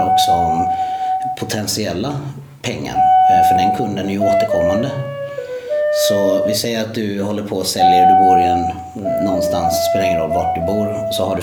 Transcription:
Already playing: F#5
2.94 F#5
4.20 E5
4.49 D5
4.77 C#5
5.38 B4
5.68 D5
7.79 F#5
9.04 E5
9.34 D5
9.60 F#5
9.67 E5
10.29 F#5
10.60 E5

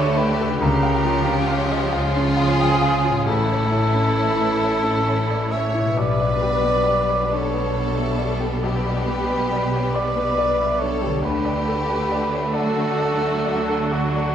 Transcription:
Already playing: D2 D3 A3 D4 F#4 A4 C#5 D5 E5 F#5
0.17 G4 B4 D5
0.40 C#3 A4
0.48 C#4
0.52 F4
0.57 C#2 G4 F5
0.62 C#3 A#4
0.83 F5
1.04 F3 C#4 F4
1.27 C#4
1.48 F5
1.72 D#5
1.92 C#2 C#3 F4 G#4 F5
2.16 C#4
2.37 F3 C#4 F4 F5
2.60 G5
2.81 F5
3.04 F4
3.09 A2
3.13 C#4
3.18 E4
3.22 A1 E4 C#5
3.27 A2 E3 A3 C#4 A4
3.49 C#5
3.70 E3 A3 C#4 E4
3.94 C#4
4.16 C#5
4.39 B4
4.59 A1 A2 C#5
4.82 C#4
5.05 E3 A3 C#4 C#5
5.30 D5
5.51 C#5 E5
5.74 E4
5.80 B2
5.85 B3
5.89 G4
5.94 B1 G3 D4 B4
5.98 B2 B3 D4 D5
6.20 D5
6.42 G4
6.63 B3
6.86 D5
7.10 C#5
7.31 D4 A4 C#5
7.53 B3
7.74 D4
7.96 E5
8.18 D5
8.40 G4
8.63 B1 G4 B4
8.86 D5
9.08 G4
9.30 B3
9.52 D5
9.74 C#5
9.92 B4 D5
10.16 B3
10.38 D5
10.59 E5
10.80 D4 A4 C#5
11.02 G4
11.06 D3 A3
11.15 A4
11.19 D2 D3 A3 D4 G4 D5
11.25 B4
11.45 D5
11.68 A4
11.90 A3
12.11 D5
12.32 C#5
12.53 F#3 F#4 A4 D5
12.76 A3
12.99 D5
13.21 E5
13.45 D5
13.69 A4
13.91 D2 D4 F#4
14.16 D5

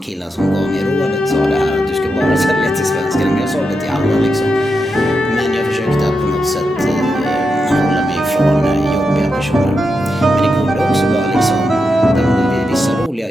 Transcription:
0.38 G1 G2 D3 G3 A#3 G4
1.30 D2 D3 G3 A#3 G4
2.04 E2
2.10 F2
2.15 F#2
2.21 G1 G2 D#3 A#3 C4 G4 A4
2.67 G4
3.06 G4
3.12 G1 G2 D#3 A#3 C4 F4 G4
3.58 D#4
3.87 F#1
3.93 G1
3.98 G#1
4.03 A1 A2 E3 A3 C#4 G4
4.95 E1 E2 E3 A3 C#4 G4 A4
5.40 G4
5.86 D2 D3 F#3 A3 D4 F#4 A4
6.78 A1 A2 F#3 A3 D4 A4
7.00 C4 A4 A5
7.14 G4 G5
7.23 D4 F#4 F#5
7.70 G1 G2 D3 G3 A#3 G4 G5
8.16 D#4 D#5
8.39 D2 D3 G3 A#3 G4
8.62 G1 G2 D3 G3 A#3 D4 G4 D5
8.85 D4 D5
9.08 D2 D3 G3 A#3 G4
9.31 C4 C5
9.53 G1 G2 C3 G3 A#3 D4 D#4 D5
9.77 F4 F5
10.21 G1 G2 C3 G3 A#3 D#4 D#5
10.43 G1 G2 C3 G3 A#3 D#4
10.68 G4 G5
10.78 G4 G5
10.89 G1 G2 C3 G3 A#3 D#4
11.34 A1 A2 C#3 G3 A3 E4 F#4 F#5
11.69 E4 E5
12.02 E1 E2 C#3 G3 A3 E4
12.15 B3 B4
12.25 A1 A2 C#3 G3 A3 E4
12.70 E1 E2 C#3 G3 A3 C#4 E4 C#5
12.99 B1

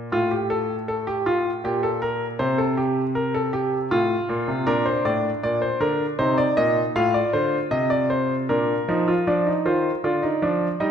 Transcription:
0.12 A2 F4
0.31 G4
0.50 A4
0.88 A4
1.07 G4
1.26 F4
1.64 A#2 G4
1.83 A4
2.02 A#4
2.39 C3 C5
2.58 A4
2.77 G4
3.15 A#4
3.34 A4
3.53 G4
3.91 A2 F4
4.29 A#2
4.48 C3
4.66 A#2 D4 A#4
4.86 C5
5.05 A2 D5
5.43 A#2 D5
5.62 C5
5.80 D3 A#4
6.19 C3 D#4 C5
6.38 D5
6.57 A#2 D#5
6.96 A2 F4 F5
7.14 D5
7.33 D3 C5
7.71 C3 D#5
7.90 D5
8.10 C5
8.49 A#2 D4 A#4
8.88 F3 D#4
9.08 F4
9.27 F3 D4 D5
9.46 D#4
9.65 D#3 F4 C5
10.04 D3 F4 D5
10.22 D#4
10.42 F3 D4
10.80 G3 D#4 D#5

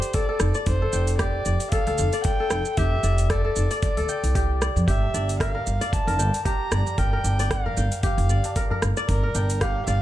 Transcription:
Already playing: G4 A4 C5 D5 G5
0.02 open hi-hat, shaker
0.14 A4 D5, kick, open hi-hat, shaker
0.29 A4
0.40 F1, cross-stick, shaker
0.54 D5, shaker
0.66 F1 C5, kick, open hi-hat, shaker
0.82 A4
0.93 F1 G5, open hi-hat, shaker
1.07 open hi-hat, shaker
1.19 G4 D5, kick, cross-stick, open hi-hat, shaker
1.45 F1 D5, shaker
1.60 open hi-hat, shaker
1.72 A4 F5, kick, open hi-hat, shaker
1.87 D2 A4, open hi-hat
1.98 F1, shaker
2.13 D5, open hi-hat, shaker
2.24 G5, kick, open hi-hat, shaker
2.40 A4
2.51 F1 G5, cross-stick, shaker
2.65 shaker
2.77 F1 G4 E5, kick, open hi-hat, shaker
3.03 F1 D5, open hi-hat, shaker
3.18 open hi-hat, shaker
3.30 A4 D5, kick, cross-stick, open hi-hat, shaker
3.45 A4
3.56 F1, shaker
3.71 D5, open hi-hat, shaker
3.82 D5, kick, open hi-hat, shaker
3.97 D2 A4, open hi-hat
4.09 G5, shaker
4.23 C2, open hi-hat, shaker
4.35 G4, kick, open hi-hat, shaker
4.62 D5, cross-stick, shaker
4.76 F2, shaker
4.88 G1 G4 E5, kick, open hi-hat, tabla na, shaker
5.03 tabla tin
5.14 G1 D5, open hi-hat, tabla na, shaker
5.29 open hi-hat, shaker
5.40 A#4 F5, kick, cross-stick, open hi-hat, shaker
5.55 A#4, tabla tin
5.67 G1, shaker
5.81 D5, open hi-hat, shaker
5.93 A5, kick, open hi-hat, shaker
6.07 F1 A#4, open hi-hat
6.19 G1 G5, tabla na, shaker
6.34 open hi-hat, shaker
6.45 G4 A#5, kick, open hi-hat, shaker
6.71 G1 D5, cross-stick, tabla na, tabla ge, shaker
6.86 tabla tin, shaker
6.98 G1 A#4 G5, kick, open hi-hat, tabla na, shaker
7.13 A#4, tabla tin
7.24 G1, open hi-hat, tabla na, shaker
7.39 D5, open hi-hat, shaker
7.51 F5, kick, cross-stick, open hi-hat, shaker
7.66 A#4, tabla tin, tabla ge
7.77 G1 G5, shaker
7.92 open hi-hat, shaker
8.03 G4 F5, kick, open hi-hat, tabla ge, shaker
8.18 F1, open hi-hat
8.29 G1 D5, tabla tin, shaker
8.44 open hi-hat, tabla na, shaker
8.56 A#4, kick, open hi-hat, shaker
8.70 A#4, tabla na, tabla tin, tabla ge
8.82 G1, cross-stick, shaker
8.96 D5, tabla na, tabla tin, shaker
9.08 G1 A#4, kick, open hi-hat, tabla na, shaker
9.23 A#4, tabla tin
9.35 G1 G5, open hi-hat, tabla na, shaker
9.50 open hi-hat, shaker
9.61 G4 F5, kick, cross-stick, open hi-hat, shaker
9.75 tabla tin
9.87 G1 D5 F5, shaker

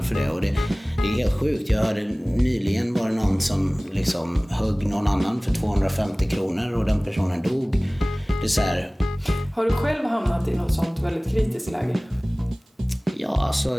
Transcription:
0.01 A#1, closed hi-hat
0.14 F#1 G#4, closed hi-hat, tambourine, muted conga
0.29 closed hi-hat
0.42 C#2, closed hi-hat, tambourine, muted conga
0.57 A1 G#4, kick, closed hi-hat
0.69 snare, tambourine, high conga
0.85 D#1, snare, closed hi-hat
0.98 E1 G#4, kick, open hi-hat, tambourine, high conga
1.13 F1, snare, closed hi-hat
1.26 F#1, kick, closed hi-hat, tambourine, muted conga
1.42 closed hi-hat
1.54 closed hi-hat, tambourine, muted conga
1.70 A#1, kick, closed hi-hat
1.82 snare, tambourine, high conga
1.98 closed hi-hat
2.10 muted fingered electric bass stroke, closed hi-hat
2.26 A#1, closed hi-hat
2.39 F#1, kick, closed hi-hat, tambourine, muted conga
2.54 closed hi-hat
2.67 F#2, closed hi-hat, tambourine, muted conga, low conga
2.83 closed hi-hat
2.95 snare, tambourine, high conga
3.10 snare, closed hi-hat
3.22 F#2, kick, open hi-hat, tambourine, high conga
3.37 F1, closed hi-hat
3.51 F#1, closed hi-hat, muted conga
3.66 closed hi-hat
3.79 closed hi-hat, tambourine, muted conga
3.95 A#1, closed hi-hat
4.07 snare, tambourine, high conga
4.23 closed hi-hat
4.35 muted fingered electric bass stroke, kick, closed hi-hat, tambourine, low conga
4.51 A#1, closed hi-hat
4.64 F#1, closed hi-hat, tambourine
4.79 closed hi-hat
4.92 closed hi-hat, tambourine, muted conga
5.07 C#2, kick, closed hi-hat
5.20 snare, tambourine, high conga
5.36 snare, closed hi-hat
5.48 A1, kick, open hi-hat, tambourine, high conga
5.63 F1, snare, closed hi-hat
5.76 F#1, kick, closed hi-hat, tambourine, muted conga
5.91 closed hi-hat
6.04 closed hi-hat, tambourine, muted conga
6.19 A#1, kick, closed hi-hat
6.32 snare, tambourine, high conga
6.48 closed hi-hat
6.61 muted fingered electric bass stroke, closed hi-hat
6.75 A#1, closed hi-hat
6.89 F#1, kick, closed hi-hat, tambourine, muted conga
7.04 closed hi-hat
7.17 F#2, closed hi-hat, tambourine, muted conga, low conga
7.33 closed hi-hat
7.45 snare, tambourine, high conga
7.61 snare, closed hi-hat
7.73 F#2, kick, open hi-hat, tambourine, high conga
7.88 F1, snare, closed hi-hat
8.01 F#1 G#4, kick, snare, crash
8.29 F#1 G#4, kick, snare
8.57 F#1 G#4, kick, snare
9.00 F#1 G#4, kick, snare
9.28 F#1 G#4, kick, snare
9.69 F#1 G#4, kick, snare, crash
10.25 B1, kick, closed hi-hat, muted conga
10.41 closed hi-hat
10.54 closed hi-hat, muted conga
10.69 D#2, kick, closed hi-hat
10.82 muted fingered electric bass stroke, snare, high conga
10.97 C#2, closed hi-hat
11.10 closed hi-hat
11.26 B1, closed hi-hat
11.39 B2, kick, closed hi-hat
11.54 closed hi-hat
11.66 muted fingered electric bass stroke, closed hi-hat, muted conga, low conga
11.81 B2, closed hi-hat
11.95 snare, high conga
12.10 B1, snare, closed hi-hat
12.23 A1, open hi-hat, high conga
12.38 A#1, snare, closed hi-hat
12.51 closed hi-hat, muted conga
12.66 closed hi-hat
12.79 B1, closed hi-hat, muted conga
12.94 closed hi-hat
13.07 snare, high conga
13.23 closed hi-hat
13.36 C#2, kick, closed hi-hat
13.51 closed hi-hat
13.64 B1, closed hi-hat, muted conga

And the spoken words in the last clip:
för det. Och det, det är helt sjukt. Jag hörde nyligen var det någon som liksom högg någon annan för 250 kronor och den personen dog. Det är så här, Har du själv hamnat i något sånt väldigt kritiskt läge? ja alltså